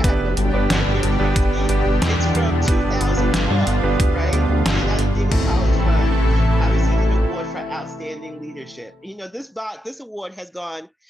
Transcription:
0.04 0.18 G1 loud
0.04 5.28 B2 medium
0.04 5.28 D3 medium
0.04 5.28 G3 medium
0.04 0.32 B3 medium
0.04 0.32 D4 medium
0.04 5.28 D4 medium
0.04 2.65 G4 medium
0.04 0.32 G4 medium
0.04 0.32 B4 loud
0.04 kick loud
0.04 closed hi-hat medium
0.21 0.34 F1 medium
0.37 0.51 G1 medium
0.37 closed hi-hat medium
0.54 0.67 G1 medium
0.54 1.16 B3 medium
0.54 1.16 D4 medium
0.54 1.16 G4 medium
0.54 1.16 B4 medium
0.70 0.84 G1 loud
0.70 snare loud
0.70 closed hi-hat medium
0.87 1.00 G1 medium
1.03 1.17 G1 medium
1.03 closed hi-hat medium
1.20 1.33 G1 medium
1.20 1.65 B3 medium
1.20 1.65 D4 medium
1.20 1.65 G4 medium
1.20 1.65 B4 loud
1.36 1.50 G1 loud
1.36 kick loud
1.36 closed hi-hat medium
1.52 1.66 G1 medium
1.69 1.83 G1 medium
1.69 1.97 B3 medium
1.69 1.97 D4 medium
1.69 1.97 G4 medium
1.69 1.97 B4 medium
1.69 closed hi-hat medium
1.86 1.99 G1 medium
2.02 2.16 E2 loud
2.02 snare loud
2.02 closed hi-hat medium
2.18 2.32 E2 medium
2.18 2.36 B3 medium
2.18 2.36 D4 medium
2.18 2.36 G4 medium
2.18 2.36 B4 medium
2.35 2.48 E2 medium
2.35 closed hi-hat medium
2.51 2.65 E2 medium
2.68 2.81 G1 loud
2.68 2.96 B3 medium
2.68 2.96 D4 medium
2.68 5.29 F4 medium
2.68 2.96 G4 medium
2.68 2.96 B4 medium
2.68 kick loud
2.68 closed hi-hat medium
2.84 2.98 G1 medium
3.01 3.14 G1 medium
3.01 closed hi-hat medium
3.17 3.31 G1 medium
3.17 3.79 B3 medium
3.17 3.79 D4 medium
3.17 3.79 G4 medium
3.17 3.79 B4 medium
3.34 3.47 G1 loud
3.34 snare loud
3.34 closed hi-hat medium
3.50 3.64 G2 medium
3.67 3.80 G1 medium
3.67 closed hi-hat medium
3.83 3.97 G1 medium
3.83 4.29 B3 medium
3.83 4.29 D4 medium
3.83 4.29 G4 medium
3.83 4.29 B4 loud
4.00 4.13 D2 loud
4.00 kick loud
4.00 closed hi-hat medium
4.16 4.30 D2 medium
4.33 4.46 D2 medium
4.33 4.60 B3 medium
4.33 4.60 D4 medium
4.33 4.60 G4 medium
4.33 4.60 B4 medium
4.33 closed hi-hat medium
4.49 4.63 D2 medium
4.66 4.79 G1 loud
4.66 snare loud
4.66 closed hi-hat medium
4.82 4.96 G1 medium
4.82 4.99 B3 medium
4.82 4.99 D4 medium
4.82 4.99 G4 medium
4.82 4.99 B4 medium
4.99 5.12 G1 medium
4.99 closed hi-hat medium
5.15 5.29 G1 medium
5.32 7.25 A1 medium
5.32 8.71 C3 medium
5.32 8.71 E3 medium
5.32 8.71 A3 medium
5.32 8.71 C4 medium
5.32 8.71 E4 medium
5.32 8.71 A4 medium
5.32 kick loud
5.32 crash medium
5.32 impact medium

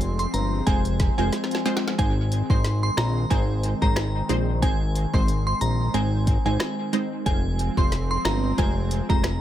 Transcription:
0.00 0.27 F1 medium
0.00 1.95 F3 medium
0.00 7.22 G#3 medium
0.00 7.22 C4 medium
0.00 closed hi-hat medium
0.19 0.29 C6 medium
0.19 closed hi-hat medium
0.34 0.62 G1 medium
0.34 0.46 A#5 medium
0.34 closed hi-hat medium
0.67 1.11 F1 loud
0.67 1.14 G#3 loud
0.67 1.14 C4 medium
0.67 1.14 F4 medium
0.67 1.14 C5 loud
0.67 0.78 G#5 medium
0.67 kick medium
0.67 closed hi-hat medium
0.85 closed hi-hat medium
1.00 kick medium
1.00 snare medium
1.00 closed hi-hat medium
1.18 1.31 F1 medium
1.18 1.62 G#3 medium
1.18 1.62 C4 medium
1.18 1.62 F4 medium
1.18 1.62 C5 medium
1.18 1.27 G#5 medium
1.33 snare medium
1.33 closed hi-hat medium
1.44 snare medium
1.51 snare medium
1.51 closed hi-hat medium
1.65 1.96 G#3 medium
1.65 1.96 C4 medium
1.65 1.96 F4 medium
1.65 1.96 C5 medium
1.65 snare medium
1.65 closed hi-hat medium
1.77 snare loud
1.88 snare medium
1.98 2.42 G#1 loud
1.98 7.22 D#3 medium
1.98 2.18 G#3 medium
1.98 2.18 C4 medium
1.98 2.18 D#4 medium
1.98 2.18 C5 loud
1.98 2.11 G#5 loud
1.98 kick loud
1.98 closed hi-hat medium
2.32 closed hi-hat medium
2.50 2.90 G#1 medium
2.50 2.65 G#3 medium
2.50 2.65 C4 medium
2.50 2.66 D#4 medium
2.50 2.66 C5 medium
2.50 2.59 C6 medium
2.50 kick loud
2.64 snare medium
2.64 closed hi-hat medium
2.83 2.92 C6 medium
2.97 3.26 A#1 loud
2.97 3.09 A#5 medium
2.97 cross-stick loud
2.97 snare loud
2.97 closed hi-hat medium
3.30 3.74 G#1 loud
3.30 3.77 G#3 loud
3.30 3.77 C4 medium
3.30 3.78 D#4 medium
3.30 3.78 C5 loud
3.30 3.42 G#5 medium
3.30 kick medium
3.30 closed hi-hat medium
3.63 closed hi-hat medium
3.82 4.22 G#1 medium
3.82 4.26 G#3 medium
3.82 4.26 C4 medium
3.82 4.26 D#4 medium
3.82 4.26 C5 medium
3.82 3.91 A#5 medium
3.82 kick loud
3.96 cross-stick medium
3.96 cross-stick loud
3.96 snare loud
3.96 closed hi-hat medium
4.29 4.64 A#1 medium
4.29 4.60 G#3 medium
4.29 4.60 C4 medium
4.29 4.60 D#4 medium
4.29 4.60 C5 medium
4.29 closed hi-hat medium
4.62 5.06 G#1 loud
4.62 4.81 G#3 loud
4.62 4.82 C4 medium
4.62 4.82 D#4 medium
4.62 4.82 C5 loud
4.62 4.74 G#5 loud
4.62 kick loud
4.62 closed hi-hat medium
4.95 closed hi-hat medium
5.14 5.54 G#1 medium
5.14 5.29 G#3 medium
5.14 5.29 C4 medium
5.14 5.29 D#4 medium
5.14 5.29 C5 medium
5.14 5.23 C6 medium
5.14 kick loud
5.28 closed hi-hat medium
5.47 5.56 C6 medium
5.61 5.89 A#1 loud
5.61 5.73 A#5 medium
5.61 closed hi-hat medium
5.94 6.38 G#1 loud
5.94 6.41 G#3 loud
5.94 6.41 C4 medium
5.94 6.41 D#4 medium
5.94 6.41 C5 loud
5.94 6.06 G#5 medium
5.94 closed hi-hat medium
6.27 kick medium
6.27 closed hi-hat medium
6.45 6.58 G#1 loud
6.45 6.90 G#3 medium
6.45 6.90 C4 medium
6.45 6.90 D#4 medium
6.45 6.90 C5 medium
6.45 6.55 G#5 medium
6.60 cross-stick medium
6.60 cross-stick loud
6.60 snare loud
6.60 closed hi-hat medium
6.93 7.24 G#3 medium
6.93 7.24 C4 medium
6.93 7.24 D#4 medium
6.93 7.24 C5 medium
6.93 closed hi-hat medium
7.26 7.70 F1 loud
7.26 9.41 F3 medium
7.26 9.41 G#3 medium
7.26 7.45 G#3 medium
7.26 9.41 C4 medium
7.26 7.45 C4 medium
7.26 7.45 F4 medium
7.26 7.45 C5 loud
7.26 7.38 G#5 loud
7.26 kick loud
7.26 closed hi-hat medium
7.59 closed hi-hat medium
7.77 8.18 F1 medium
7.77 7.93 G#3 medium
7.77 7.93 C4 medium
7.77 7.93 F4 medium
7.77 7.93 C5 medium
7.77 7.87 C6 medium
7.77 kick loud
7.92 snare medium
7.92 closed hi-hat medium
8.11 8.20 C6 medium
8.25 8.53 G1 medium
8.25 8.37 A#5 medium
8.25 cross-stick medium
8.25 snare loud
8.25 closed hi-hat medium
8.58 9.02 F1 loud
8.58 9.05 G#3 loud
8.58 9.05 C4 medium
8.58 9.05 F4 medium
8.58 9.05 C5 loud
8.58 8.70 G#5 medium
8.58 kick medium
8.58 closed hi-hat medium
8.91 closed hi-hat medium
9.09 9.41 F1 medium
9.09 9.25 G#3 medium
9.09 9.25 C4 medium
9.09 9.25 F4 medium
9.09 9.25 C5 medium
9.09 9.19 A#5 medium
9.09 kick loud
9.24 cross-stick medium
9.24 snare loud
9.24 closed hi-hat medium

